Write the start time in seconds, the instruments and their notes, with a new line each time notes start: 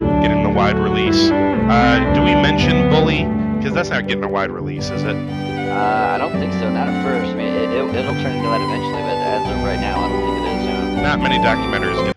0.04 grand piano D2, cello F#3, viola D4
0.21 grand piano A2
0.39 grand piano A3
0.56 grand piano F#4, viola F#4, violin F#5
0.72 grand piano A4
0.90 grand piano F#4
1.06 grand piano G2, cello G3, viola E4, violin B4
1.22 grand piano G3
1.31 viola D4
1.40 grand piano G4 B4
1.56 grand piano C2, viola A3, cello A3, violin C5
1.74 grand piano A3
1.81 viola C4
1.91 grand piano E4 A4
2.06 grand piano D2, cello G3, viola D4, violin B4
2.26 grand piano B3
2.43 grand piano D4 G4
2.61 grand piano D2, cello F#3, viola B3, violin C5
2.78 grand piano C4
2.97 grand piano D4 F#4
3.03 viola A3
3.14 grand piano G2, cello G3, viola A3
3.34 grand piano D3
3.53 grand piano B3
3.71 viola G3, grand piano D4, violin B4
3.89 grand piano G4
4.06 grand piano B4
4.24 grand piano G4, violin B4
4.42 grand piano B3
4.60 grand piano D3
4.78 grand piano G2, cello G3, viola B3, violin D5
4.96 grand piano D3
5.13 grand piano B3
5.31 cello G3, viola B3, grand piano D4, violin G5
5.48 grand piano G4
5.57 violin F#5
5.65 grand piano B4
5.82 grand piano D5, violin E5
5.99 grand piano B4
6.16 grand piano G4
6.33 grand piano F#2, cello A3, viola C4, violin D5
6.51 grand piano F#3
6.68 grand piano C4
6.86 cello A3, viola C4, grand piano D4, violin F#5
7.04 grand piano A4
7.14 violin F#5
7.22 grand piano C5
7.38 cello A3, viola C4, grand piano D5, violin D5
7.56 grand piano C5
7.73 grand piano A4
7.90 grand piano G2, cello G3, viola B3, violin G5
8.08 grand piano D3
8.25 grand piano B3
8.42 grand piano D4, violin C6
8.59 grand piano G4
8.68 violin B5
8.76 grand piano B4
8.93 grand piano D5, violin A5
9.11 grand piano B4
9.28 grand piano G4
9.44 grand piano B1, cello G3, viola B3, violin G5
9.61 grand piano B2
9.78 grand piano G3
9.96 cello G3, viola B3, grand piano D4, violin B5
10.13 grand piano G4
10.21 violin B5
10.29 grand piano D4
10.46 cello G3, viola B3, grand piano D5, violin G5
10.63 grand piano G4
10.80 grand piano D4
10.96 grand piano A1, cello F#3, viola D4, violin F#5
11.14 grand piano A2
11.22 violin A5
11.31 grand piano A3
11.47 cello A3, grand piano C4, viola C4, violin D6
11.64 grand piano F#4
11.73 cello E3
11.81 grand piano A4
11.98 cello F#3, grand piano C5, violin C6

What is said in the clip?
getting the wide release. Uh, do we mention Bully? Because that's not getting a wide release, is it? Uh, I don't think so. Not at first. I mean, it, it it'll turn into that eventually, but as of right now, I don't think it is. No. Not many documentaries get